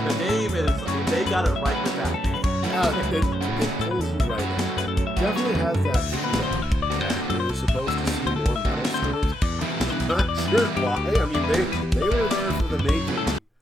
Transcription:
Already playing: F#2 C#3 F#3 A3 C#4 E4
0.00 A2 B4
0.09 F#3 A3 C#4 F#4, snare, closed hi-hat
0.29 A2 A3 A4, closed hi-hat
0.39 B4
0.48 E2 F#2 C#4 A4, closed hi-hat
0.68 C#2 F#2 C#4 E5, kick, closed hi-hat
0.78 C5
0.87 F#2 F#3 A3 C#4 E4 F#4 C#5, snare, closed hi-hat
0.98 B4
1.06 F#2 F#3 A3 C#4 F#4 A4, snare, closed hi-hat
1.26 F#2 A3 B4, closed hi-hat
1.36 F#2 A4
1.46 C#4, kick, snare, closed hi-hat
1.56 E5
1.66 C#3 F#3 A3 C#4 E4 F#4, kick, snare, closed hi-hat
1.75 B4
1.84 F#3 A3 C#4 F#4 C#5, snare, closed hi-hat
1.95 B4
2.05 E2 G3, snare, closed hi-hat
2.14 A3 A4
2.24 F#2 C#4, kick, closed hi-hat
2.34 B4
2.44 F#2 C#4 C#5, kick, crash
2.63 F#3 A3 C#4 E4 F#4 B4, closed hi-hat
2.73 A4
2.83 C#2 F#3 A3 C#4 F#4, snare, closed hi-hat
2.93 B4
3.02 C#2 A3, closed hi-hat
3.11 F#2 C#5
3.22 C#4 B4, kick, snare, closed hi-hat
3.32 C5
3.41 C#3 F#3 A3 C#4 E4 F#4, closed hi-hat
3.50 A2 B4
3.60 F#3 A3 C#4 F#4, snare, closed hi-hat
3.64 C#4
3.79 A2 A4, closed hi-hat
3.84 A3
3.91 B4
3.99 E2 F#2 A4, closed hi-hat
4.03 C#4
4.20 C#2 F#2 B3 E5, kick, closed hi-hat
4.30 C#4 C5
4.38 F#2 F#3 A3 C#4 F#4 C#5, closed hi-hat
4.42 E4
4.49 B4
4.57 F#2 F#3 A3 C#4 F#4 A4, snare, closed hi-hat
4.77 F#2 A3 B4, snare, closed hi-hat
4.86 F#2 A4
4.97 C#4, kick, closed hi-hat
5.07 E5
5.16 C#3 F#3 A3 C#4 E4 F#4, kick, closed hi-hat
5.26 B4
5.35 B2 F#3 A3 C#4 F#4 C#5, snare
5.46 B4
5.55 E2 C3, mid tom
5.66 A4
5.75 F#2 C#3, floor tom
5.85 B4
5.94 D2 E5, kick, crash
6.13 D3 A3 C4 F#4 C5, ride
6.24 B4
6.32 A1 D3 A3 C4 F#4, snare, ride
6.43 C5
6.51 A1, ride
6.62 D2 E5
6.72 C5, kick, ride
6.82 D5
6.90 D3 A3 C4 F#4, snare, ride
7.01 F#2 C5
7.10 D3 A3 C4 F#4, snare, ride
7.30 F#2 A4, ride
7.40 C5
7.49 C2 A4, ride
7.68 A1 E5, kick, ride
7.79 C5
7.87 D2 D3 A3 C4 F#4 E5, ride
7.98 C5
8.06 D2 D3 A3 C4 F#4 A4, snare, ride
8.26 D2 C5, ride
8.36 D2 A4
8.46 kick, ride
8.56 E5
8.65 D3 A3 C4 F#4, kick, ride
8.75 C5
8.84 D3 A3 C4 F#4 E5, snare, ride
8.94 C5
9.02 C2, ride
9.14 A4
9.23 D2, kick, ride
9.32 B4
9.41 E2 D5, kick, crash
9.61 E3 G3 B3 E4 B4, ride
9.71 A4
9.80 B1 E3 G3 B3 E4, snare, ride
9.90 B4
10.00 B1, snare, ride
10.09 E2 D5
10.19 B4, kick, ride
10.29 D5
10.38 E3 G3 B3 E4, snare, ride
10.48 G2 B4
10.57 E3 G3 B3 E4, snare, ride
10.77 G2 G4, ride
10.87 B4
10.96 D2 G4, ride
11.15 B1 D5, kick, ride
11.25 B4
11.34 E2 E3 G3 B3 E4 D5, ride
11.44 B4
11.53 E2 E3 G3 B3 E4 G4, snare, ride
11.72 E2 B4, snare, ride
11.82 E2 G4
11.92 kick, ride
12.02 D5
12.11 E3 G3 B3 E4, kick, ride
12.21 B4
12.31 E3 G3 B3 E4 D5, snare, ride
12.40 B4
12.50 D2, ride
12.60 A4, kick
12.70 E2
12.79 B4, floor tom
12.89 F#2 C#5, kick, crash
13.08 C#3 F#3 A3 C#4 B4, ride
13.17 A4
13.27 C#2 C#3 F#3 A3 C#4, snare, ride

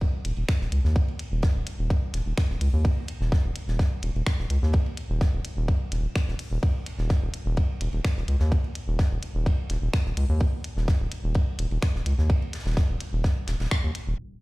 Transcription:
0.00 kick, ride
0.25 D#1, closed hi-hat, ride
0.36 D#1, ride
0.48 finger snap, kick, snare, ride
0.61 D#1, snare
0.72 C#2, closed hi-hat, ride
0.84 D#2, snare
0.95 kick, ride
1.08 ride
1.19 closed hi-hat, ride
1.32 D#1
1.42 kick, snare, ride
1.55 D#1
1.67 closed hi-hat, ride
1.79 D#1
1.90 kick, ride
2.14 D#1, snare, closed hi-hat, ride
2.26 D#1
2.38 finger snap, kick, snare, ride
2.50 D#1, snare
2.61 C#2, closed hi-hat, open hi-hat
2.73 D#2
2.85 kick, ride
3.08 closed hi-hat, ride
3.21 D#1, snare
3.32 kick, snare, ride
3.44 D#1
3.56 closed hi-hat, ride
3.68 D#1, snare
3.79 kick, snare, ride
4.02 D#1, closed hi-hat, ride
4.15 D#1, ride
4.26 finger snap, kick, snare, ride
4.39 D#1, snare
4.50 C#2, closed hi-hat, ride
4.63 D#2, snare
4.73 kick, ride
4.86 ride
4.97 closed hi-hat, ride
5.10 D#1
5.21 kick, snare, ride
5.33 D#1
5.45 closed hi-hat, ride
5.57 D#1
5.68 kick, ride
5.92 D#1, snare, closed hi-hat, ride
6.15 finger snap, kick, snare, ride
6.28 D#1, snare
6.39 closed hi-hat, open hi-hat
6.51 D#1
6.63 kick, ride
6.86 closed hi-hat, ride
6.98 D#1, snare
7.09 kick, snare, ride
7.22 D#1
7.34 closed hi-hat, ride
7.46 D#1
7.57 kick, ride
7.81 D#1, closed hi-hat, ride
7.93 D#1, ride
8.05 finger snap, kick, snare, ride
8.17 D#1, snare
8.28 C#2, closed hi-hat, ride
8.40 D#2, snare
8.52 kick, ride
8.64 ride
8.75 closed hi-hat, ride
8.88 D#1
8.99 kick, snare, ride
9.11 D#1
9.23 closed hi-hat, ride
9.35 D#1
9.46 kick, ride
9.69 D#1, snare, closed hi-hat, ride
9.82 D#1
9.93 finger snap, kick, snare, ride
10.06 D#1, snare
10.17 C#2, closed hi-hat, open hi-hat
10.29 D#2
10.40 kick, ride
10.64 closed hi-hat, ride
10.77 D#1, snare
10.88 kick, snare, ride
11.00 D#1
11.12 closed hi-hat, ride
11.24 D#1
11.34 kick, ride
11.59 D#1, closed hi-hat, ride
11.71 D#1, ride
11.82 finger snap, kick, snare, ride
11.95 D#1, snare
12.06 C#2, closed hi-hat, ride
12.18 D#2, snare
12.30 kick, ride
12.42 ride
12.53 snare, closed hi-hat, ride
12.59 snare, ride
12.65 D#1, snare, ride
12.71 snare, ride
12.77 kick, snare, ride
12.89 D#1
13.01 closed hi-hat, ride
13.13 D#1
13.24 kick, snare, ride
13.47 D#1, snare, closed hi-hat, ride
13.60 D#1, snare, ride
13.65 snare, ride
13.71 finger snap, kick
13.84 D#2
13.95 closed hi-hat, ride
14.07 D#1

